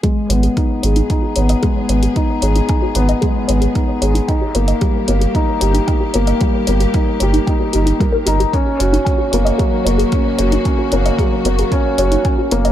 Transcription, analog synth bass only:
X:1
M:4/4
L:1/8
Q:1/4=113
K:G#m
V:1 name="Analog synth bass" clef=bass
z G,,, z G,,, z G,,, z G,,, | z G,,, z G,,, z G,,, z G,,, | z =G,,, z G,,, z G,,, z G,,, | z =G,,, z G,,, z G,,, z G,,, |
z F,,, z F,,, z F,,, z F,,, | z F,,, z F,,, z F,,, z F,,, |]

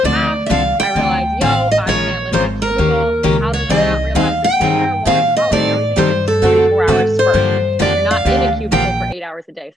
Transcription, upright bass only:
X:1
M:4/4
L:1/8
Q:"Swing" 1/4=132
K:Gm
V:1 name="Upright bass" clef=bass
D,,2 C,, z D,,2 A,,,2 | B,,,2 _A,,,2 E,,2 _D,,2 | C,,2 E,,2 G,,2 B,,2 | A,,2 G,,2 ^F,,2 _A,,2 |
G,,2 F,,2 D,,2 B,,,2 |]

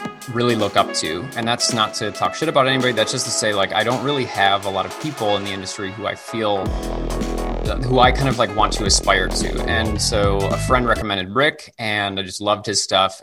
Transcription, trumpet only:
X:1
M:4/4
L:1/16
Q:"Swing 16ths" 1/4=109
K:Emix
V:1 name="Trumpet"
z6 c c z3 e e z2 e | e z12 A z A | z6 c c z8 | z12 z G z G |
z6 c c z3 e e z2 e |]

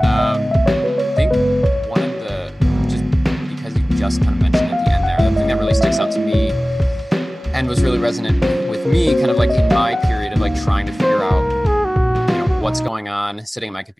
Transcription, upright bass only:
X:1
M:4/4
L:1/16
Q:"Swing 16ths" 1/4=93
K:Db
V:1 name="Upright bass" clef=bass
=A,,,3 z4 z G,,,2 z4 =G,,,2 | A,,,3 z4 z D,,2 z4 F,,,2 | G,,,3 z4 z _F,,,2 z4 =D,,2 | z16 |
D,,2 z4 C,,2 z2 B,,,2 z2 _C,,2 |]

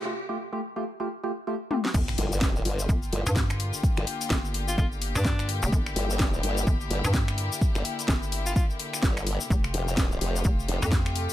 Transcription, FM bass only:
X:1
M:4/4
L:1/16
Q:"Swing 16ths" 1/4=127
K:Gdor
V:1 name="FM bass" clef=bass
z16 | G,,,2 z6 G,,,2 z G,,4 z | z4 G,,,4 G,,,3 G,,4 F,,, | G,,,2 z6 G,,,2 z G,,4 z |
z4 G,,,4 z8 | F,,,2 z6 F,,,2 z F,,4 z |]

